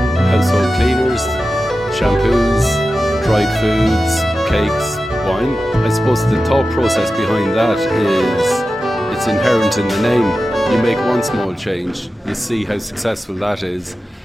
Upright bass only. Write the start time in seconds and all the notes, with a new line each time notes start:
Already playing: B1
0.16 F#2
0.78 D2
1.39 A1
2.02 G1
2.64 D2
3.26 A1
3.88 E2
4.50 D2
5.12 A1
5.74 A1
6.35 E2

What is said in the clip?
household cleaners, shampoos, dried foods, cakes, wine. I suppose the thought process behind that is it's inherent in the name. You make one small change, you see how successful that is,